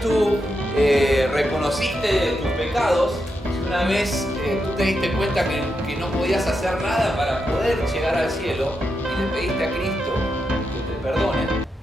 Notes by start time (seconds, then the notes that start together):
0.09 C4 D#4 E4 G4, bombo rim, high conga, short guiro
0.26 C2 A#4, short guiro
0.42 G2 G4, cowbell, high conga, high timbale, long guiro
0.58 A2 G4, high conga, low timbale
0.77 G2 C4 E4 G4, bombo low, bombo rim, low timbale, short guiro
0.93 E2, low conga, low timbale, short guiro
1.01 G3 B4
1.10 E2, bombo low, cowbell, high conga, long guiro
1.28 G3 B4, bombo rim
1.44 B3 E4 G4 D5, bombo rim, cowbell, high conga, short guiro
1.61 short guiro
1.66 A3 C5
1.77 E2 B3 D5, cowbell, high conga, low conga, long guiro
1.94 C4 E5, high conga
2.10 B2 B3 E4 G4 E5, bombo low, bombo rim, cowbell, high conga, short guiro
2.27 G3 B4, high conga, short guiro
2.44 E2 B3 D5, bombo low, cowbell, high conga, long guiro
2.61 bombo rim
2.67 A3 C5
2.78 G3 B3 E4 G4 B4, bombo rim, cowbell, high conga, short guiro
2.94 short guiro
3.11 E2, cowbell, high conga, low conga, long guiro
3.45 B2 B3 E4 G4, bombo low, bombo rim, cowbell, high conga, short guiro
3.62 high conga, short guiro
3.67 G3 B4
3.78 C2, bombo low, cowbell, high conga, long guiro
3.96 G3 B4
4.12 G3 C4 E4 G4 D5, bombo rim, cowbell, high conga, short guiro
4.29 short guiro
4.36 A3 C5
4.46 C2 G3 D5, cowbell, high conga, low conga, long guiro
4.63 C4 E5, high conga
4.79 G2 G3 C4 E4 G4 D5, bombo low, bombo rim, cowbell, high conga, short guiro
4.95 A3 C5, high conga, short guiro
5.12 A2 A3 C5, bombo low, cowbell, high conga, long guiro
5.29 bombo rim, high conga
5.36 C4 E5
5.46 C4 E4 A4 E5, bombo rim, cowbell, high conga, high timbale, short guiro
5.62 high conga, high timbale, short guiro
5.79 A2, cowbell, low conga, high timbale, long guiro
5.96 low conga, low timbale
6.13 E2 C4 E4 A4, bombo low, bombo rim, cowbell, low conga, low timbale, short guiro
6.29 low conga, low timbale, short guiro
6.36 G3 B4
6.46 E2, bombo low, cowbell, high conga, long guiro
6.64 G3 B4
6.80 B3 E4 G4 D5, bombo rim, cowbell, high conga, short guiro
6.97 short guiro
7.04 A3 C5
7.13 E2 B3 D5, cowbell, high conga, low conga, long guiro
7.31 C4 E5, high conga
7.47 B2 B3 E4 G4 E5, bombo low, bombo rim, cowbell, high conga, short guiro
7.64 G3 B4, high conga, short guiro
7.80 E2 B3 D5, bombo low, cowbell, high conga, long guiro
7.97 bombo rim
8.04 A3 C5
8.14 G3 B3 E4 G4 B4, bombo rim, cowbell, high conga, short guiro
8.31 short guiro
8.48 E2, cowbell, high conga, low conga, long guiro
8.65 high conga
8.81 B2 B3 E4 G4, bombo low, bombo rim, cowbell, high conga, short guiro
8.98 short guiro
9.05 G3 C5
9.15 C2, bombo low, cowbell, high conga, long guiro
9.31 A3 C5, bombo rim
9.48 G3 C4 E4 G4 D5, bombo rim, cowbell, high conga, short guiro
9.66 short guiro
9.71 A3 C5
9.82 C2 G3 D5, cowbell, high conga, low conga, long guiro
10.00 G3 C5
10.16 G2 C4 E4 G4, bombo low, bombo rim, cowbell, high conga, short guiro
10.33 short guiro
10.50 A2 A3 C4 E4 A4 C5, bombo low, high conga, high timbale, long guiro
11.16 A2 A3 C4 E4 A4 C5, bombo low, high conga, high timbale, long guiro
11.33 A2 A3 C4 E4 A4 C5, bombo low, high conga, high timbale, long guiro
11.48 A2 A3 C4 E4 A4 C5, bombo low, high conga, high timbale, long guiro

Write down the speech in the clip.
tú eh, reconociste tus pecados, si una vez eh, tú te diste cuenta que, que no podías hacer nada para poder llegar al cielo y le pediste a Cristo que te perdone,